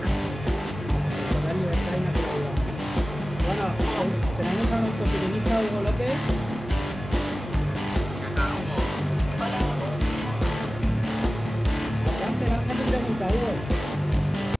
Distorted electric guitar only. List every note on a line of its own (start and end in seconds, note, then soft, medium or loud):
0.05 0.25 G2 loud
0.05 0.25 D3 loud
0.05 0.27 G3 loud
0.26 0.46 G2 medium
0.26 0.46 D3 medium
0.47 0.66 G2 medium
0.47 0.67 D3 medium
0.47 0.69 G3 loud
0.67 0.87 G2 medium
0.67 0.87 D3 medium
0.89 1.08 G2 medium
0.89 1.08 D3 medium
1.10 1.30 G2 medium
1.10 1.31 D3 medium
1.10 1.32 G3 medium
1.32 1.50 G2 medium
1.32 1.49 D3 medium
1.51 1.71 G2 medium
1.51 1.71 D3 medium
1.72 1.92 G2 medium
1.72 1.92 D3 medium
1.72 1.93 G3 loud
1.93 2.13 G2 medium
1.93 2.13 D3 medium
2.14 2.34 G2 medium
2.14 2.35 D3 medium
2.14 2.35 G3 medium
2.36 2.55 G2 medium
2.36 2.55 D3 medium
2.57 2.76 G2 medium
2.57 2.76 D3 medium
2.78 2.97 G2 medium
2.78 2.98 D3 loud
2.78 2.98 G3 loud
2.99 3.17 G2 medium
2.99 3.18 D3 medium
3.21 3.38 G2 medium
3.21 3.39 D3 medium
3.40 3.60 D2 loud
3.40 3.60 A2 loud
3.40 3.61 D3 loud
3.61 3.80 D2 medium
3.61 3.80 A2 medium
3.82 4.01 D2 medium
3.82 4.02 A2 medium
3.82 4.02 D3 medium
4.02 4.21 D2 medium
4.02 4.21 A2 loud
4.22 4.41 D2 medium
4.22 4.41 A2 medium
4.42 4.62 D2 medium
4.42 4.63 A2 loud
4.42 4.63 D3 loud
4.64 4.83 D2 medium
4.64 4.83 A2 medium
4.85 5.03 D2 medium
4.85 5.04 A2 medium
5.05 5.24 D2 medium
5.05 5.25 A2 loud
5.05 5.26 D3 loud
5.26 5.44 D2 medium
5.26 5.45 A2 medium
5.46 5.66 D2 medium
5.46 5.66 A2 loud
5.46 5.67 D3 loud
5.68 5.86 D2 medium
5.68 5.86 A2 medium
5.87 6.06 D2 medium
5.87 6.07 A2 loud
6.07 6.27 D2 medium
6.07 6.28 A2 loud
6.07 6.29 D3 medium
6.29 6.48 D2 medium
6.29 6.48 A2 medium
6.49 6.68 D2 medium
6.49 6.69 A2 medium
6.68 6.89 G2 medium
6.68 6.90 D3 medium
6.68 6.91 G3 loud
6.91 7.10 G2 medium
6.91 7.10 D3 medium
7.11 7.31 G2 loud
7.11 7.32 D3 medium
7.11 7.33 G3 loud
7.33 7.52 G2 medium
7.33 7.52 D3 medium
7.53 7.72 G2 medium
7.53 7.72 D3 medium
7.75 7.94 G2 medium
7.75 7.94 D3 medium
7.75 7.95 G3 medium
7.95 8.14 G2 medium
7.95 8.14 D3 medium
8.16 8.35 G2 medium
8.16 8.35 D3 medium
8.37 8.56 G2 medium
8.37 8.56 D3 loud
8.37 8.58 G3 loud
8.58 8.75 G2 medium
8.58 8.76 D3 medium
8.77 8.97 G2 medium
8.77 8.97 D3 loud
8.77 8.98 G3 loud
8.98 9.17 G2 medium
8.98 9.17 D3 medium
9.20 9.37 G2 medium
9.20 9.38 D3 medium
9.38 9.58 G2 medium
9.38 9.58 D3 medium
9.38 9.60 G3 loud
9.59 9.78 G2 medium
9.59 9.79 D3 medium
9.80 9.99 G2 medium
9.80 9.99 D3 medium
10.00 10.20 D2 loud
10.00 10.21 A2 loud
10.00 10.22 D3 medium
10.21 10.40 D2 medium
10.21 10.41 A2 medium
10.42 10.62 D2 medium
10.42 10.62 A2 loud
10.42 10.63 D3 loud
10.64 10.82 D2 medium
10.64 10.82 A2 medium
10.83 11.02 D2 medium
10.83 11.02 A2 medium
11.03 11.23 D2 loud
11.03 11.24 A2 medium
11.03 11.25 D3 loud
11.24 11.43 D2 medium
11.24 11.44 A2 medium
11.46 11.64 D2 medium
11.46 11.64 A2 medium
11.66 11.85 D2 medium
11.66 11.86 A2 loud
11.66 11.87 D3 loud
11.88 12.06 D2 medium
11.88 12.06 A2 medium
12.07 12.27 D2 loud
12.07 12.27 A2 loud
12.07 12.27 D3 medium
12.29 12.47 D2 medium
12.29 12.47 A2 medium
12.48 12.67 D2 medium
12.48 12.67 A2 medium
12.68 12.87 D2 loud
12.68 12.88 A2 medium
12.68 12.89 D3 loud
12.88 13.08 D2 medium
12.88 13.08 A2 medium
13.09 13.28 D2 medium
13.09 13.28 A2 medium
13.30 13.49 G2 medium
13.30 13.50 D3 loud
13.30 13.50 G3 loud
13.50 13.69 G2 medium
13.50 13.70 D3 medium
13.72 13.92 G2 loud
13.72 13.92 D3 medium
13.72 13.92 G3 loud
13.93 14.12 G2 medium
13.93 14.12 D3 medium
14.14 14.32 G2 medium
14.14 14.33 D3 loud
14.33 14.53 G2 medium
14.33 14.54 D3 medium
14.33 14.54 G3 loud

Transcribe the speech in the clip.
bien. Con total libertad y naturalidad, ¿eh? Bueno, te- tenemos a nuestro periodista Hugo López. ¿Qué tal, Hugo? Hola, Hugo, buenos días. hola. Adelante, lanza tu pregunta, Hugo.